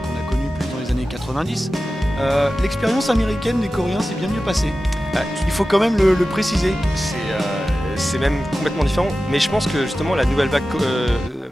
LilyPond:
<<
  \new Staff \with { instrumentName = "Tenor saxophone" } { \time 4/4 \key aes \major \tempo 4 = 106 ees'4. r4. ees'4 | des'4. des'8 ces'4. des'8 | ees'2~ ees'8 des'4 f'8 | ees'8 c'4. des'8 ees'8 c'4 |
c'4. bes8 c'8 bes4 c'8 | }
  \new Staff \with { instrumentName = "Tine electric piano" } { \time 4/4 \key aes \major <ees g bes g'>4 r4. <ees g bes ges' g'>4 <ees aes ces' aes'>8~ | <ees aes ces' aes'>4 r4. <ees aes ces' aes'>4 r8 | <ees aes des' f'>4. r4 <ees aes des' f'>8 r8 <ees aes des' f'>8 | <des ees g bes g'>4. r8 <ees g bes des' g'>4. <ees g aes c' g'>8~ |
<ees g aes c' g'>4 r4 <ees g aes c' g'>4. <ges bes des' f' a' bes'>8 | }
  \new Staff \with { instrumentName = "Fingered electric bass" } { \clef bass \time 4/4 \key aes \major ees,8 r16 ees,8 r16 bes,,8 bes,,8 bes,8 ees16 r16 aes,,16 g,,16 | aes,,8 r16 aes,16 r8 aes,,8 bes,,8 aes,,8 r8 ces,8 | des,8 r16 des,8 r16 f,8 r8 des,8 r8 des,8 | ees,8 r16 ees16 r8 ees,8 f,8 ees,8 r8 aes,,8 |
aes,,8 r16 aes,,8 r16 g,,8 g,,8 ees,8 aes,16 r16 ges,,16 f,,16 | }
  \new DrumStaff \with { instrumentName = "Drums" } \drummode { \time 4/4 hh8 <hh bd>8 <hh sn>8 <hh bd>8 hh8 hh8 <hh sn>8 <hh bd>8 | hh8 <hh bd>8 <hh sn>8 <hh bd>8 hh8 hh8 <hh sn>8 hh8 | <hh bd>8 <hh bd>8 <hh sn>8 <hh bd>8 r8 <cymc bd sn>8 r8 <cymc bd sn>8 | <cymc bd>8 hh8 <hh sn tamb>8 <hh bd>8 hh8 <hh bd>8 <hh sn tamb>8 <hho bd>8 |
hh8 hh8 <hh sn tamb>8 hh8 <hh bd>8 hh8 <hh sn tamb>8 <cymc bd>8 | }
>>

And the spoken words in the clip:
qu'on a connu plus dans les années 90, euh, l'expérience américaine des Coréens s'est bien mieux passée. Ah, Il faut quand même le, le préciser. C'est euh, même complètement différent. Mais je pense que justement la nouvelle vague, euh,